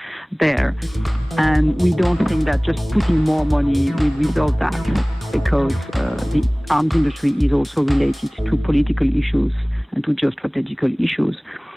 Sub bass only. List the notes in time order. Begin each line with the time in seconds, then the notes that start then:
0.58 A1
0.94 A1
1.43 A1
1.80 E2
2.16 A1
2.53 A1
2.89 A1
3.38 A1
3.75 E2
4.12 A1
4.48 A1
4.85 A1
5.33 A1
5.70 E2
6.07 A1
8.38 A1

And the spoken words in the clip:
there. And we don't think that just putting more money will resolve that because uh, the arms industry is also related to political issues and to geostrategical issues.